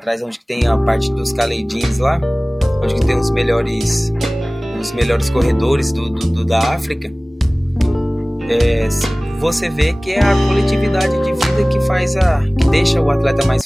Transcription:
0.57 2.95 A#3 soft
0.57 2.97 D4 soft
0.61 1.43 C2 medium
0.61 2.99 F4 medium
0.61 kick medium
0.61 closed hi-hat soft
0.68 2.22 G4 medium
1.41 1.78 D2 medium
1.41 closed hi-hat medium
1.81 2.58 C2 medium
1.81 cross-stick medium
1.81 closed hi-hat medium
2.22 2.60 A#4 soft
2.22 2.60 D5 medium
2.61 2.98 G1 medium
2.61 2.81 A4 medium
2.61 2.81 C5 medium
2.61 kick medium
2.61 closed hi-hat medium
2.82 3.07 G4 soft
2.82 3.20 A#4 soft
2.96 3.05 A#3 soft
2.96 5.37 E4 soft
3.01 3.78 A1 medium
3.01 5.38 C#4 medium
3.01 5.39 F4 medium
3.01 kick medium
3.01 closed hi-hat soft
3.08 5.41 G4 medium
3.81 4.98 A1 medium
3.81 closed hi-hat medium
4.21 4.41 F3 soft
4.21 4.40 C#4 medium
4.21 cross-stick medium
4.21 closed hi-hat medium
4.41 4.61 A3 medium
4.41 4.60 F4 medium
4.62 4.81 G3 medium
4.62 4.80 E4 medium
4.81 5.01 A3 medium
4.81 5.00 F4 medium
5.01 5.38 C#2 medium
5.01 5.20 G4 medium
5.01 kick medium
5.01 closed hi-hat medium
5.22 5.60 C#4 medium
5.22 5.60 A4 medium
5.36 7.75 C4 medium
5.40 6.18 D2 medium
5.40 7.77 E4 medium
5.40 7.79 F4 medium
5.40 kick medium
5.40 closed hi-hat medium
5.48 7.81 A4 medium
6.21 6.64 E2 medium
6.21 closed hi-hat medium
6.61 7.44 D2 medium
6.61 cross-stick medium
6.61 closed hi-hat medium
7.41 7.82 F1 medium
7.41 kick medium
7.41 closed hi-hat medium
7.76 10.15 A#3 medium
7.76 10.17 D4 medium
7.81 8.58 G1 medium
7.81 10.19 F4 medium
7.81 kick loud
7.81 closed hi-hat medium
7.88 7.91 G#4 medium
7.95 10.24 A4 medium
8.41 8.60 E3 soft
8.41 8.60 C4 medium
8.60 9.82 G1 medium
8.60 8.80 F3 medium
8.60 8.80 D4 medium
8.60 kick medium
8.60 closed hi-hat medium
8.82 9.01 G3 medium
8.82 9.01 E4 medium
9.01 9.21 A3 medium
9.01 9.20 F4 medium
9.01 cross-stick medium
9.01 closed hi-hat medium
9.21 10.18 A#3 medium
9.21 10.17 G4 medium
9.81 10.18 A#1 medium
9.81 kick medium
9.81 closed hi-hat medium
10.16 12.55 A#3 medium
10.20 11.03 C2 loud
10.20 12.57 D4 medium
10.20 12.59 F4 medium
10.20 kick loud
10.20 crash loud
10.28 12.61 G4 medium
10.63 11.06 D5 medium
11.01 11.39 D2 medium
11.01 11.35 C5 medium
11.01 closed hi-hat medium
11.36 11.45 B4 medium
11.41 12.18 C2 loud
11.41 12.23 C5 medium
11.41 clap loud
11.41 closed hi-hat medium
12.21 12.58 G1 medium
12.21 kick loud
12.21 closed hi-hat medium
12.57 12.66 C4 medium
12.57 13.61 E4 medium
12.62 13.38 A1 loud
12.62 13.61 C#4 medium
12.62 13.61 F4 medium
12.62 13.61 C#5 medium
12.62 kick loud
12.62 closed hi-hat medium
12.68 13.61 G4 medium
13.41 13.61 A1 medium
13.41 closed hi-hat medium

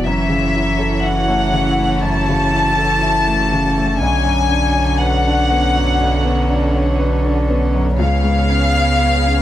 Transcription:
0.04 4.03 F#1 medium
0.04 2.00 F#2 medium
0.04 3.97 E3 medium
0.04 4.01 C#4 soft
0.04 3.97 E4 medium
0.04 3.97 F#4 medium
0.04 3.99 C#5 medium
0.04 1.04 E5 medium
0.29 0.70 C#3 soft
0.56 0.95 E4 soft
0.79 1.19 A4 soft
1.02 1.43 E4 soft
1.02 2.02 F#5 medium
1.28 1.68 A3 soft
1.53 1.93 C#3 soft
1.78 2.18 A3 soft
2.03 3.97 F#2 medium
2.03 4.01 A5 loud
2.29 2.69 C#3 soft
2.53 2.93 E4 soft
2.77 3.17 A4 medium
3.02 3.42 E4 medium
3.27 3.67 A3 soft
3.52 3.92 C#3 soft
3.78 4.02 A3 soft
4.00 5.97 B1 medium
4.00 8.00 B1 medium
4.00 7.99 D3 medium
4.00 7.95 D3 medium
4.00 7.96 C#4 medium
4.00 7.96 F#4 medium
4.00 7.95 C#5 medium
4.00 4.98 G#5 medium
4.25 4.65 F#2 soft
4.51 4.90 D4 soft
4.75 5.15 C#5 soft
5.00 5.40 B4 medium
5.00 7.00 F#5 medium
5.27 5.66 D4 soft
5.51 5.91 B3 medium
5.76 6.16 F#2 soft
6.02 7.96 B1 medium
6.25 6.65 B3 soft
6.50 6.90 D4 soft
6.74 7.14 C#5 soft
6.99 7.39 B4 medium
7.24 7.64 D4 soft
7.50 7.90 B3 soft
7.75 8.00 F#2 soft
7.98 9.42 C#2 medium
7.98 9.42 C#3 medium
7.98 9.42 B3 medium
7.98 9.42 G#4 medium
7.98 9.42 C#5 medium
7.98 9.42 F5 loud
8.24 8.65 G#2 soft
8.49 8.90 C#4 soft
8.76 9.16 C#5 soft
9.01 9.41 B4 soft
9.26 9.42 C#4 soft

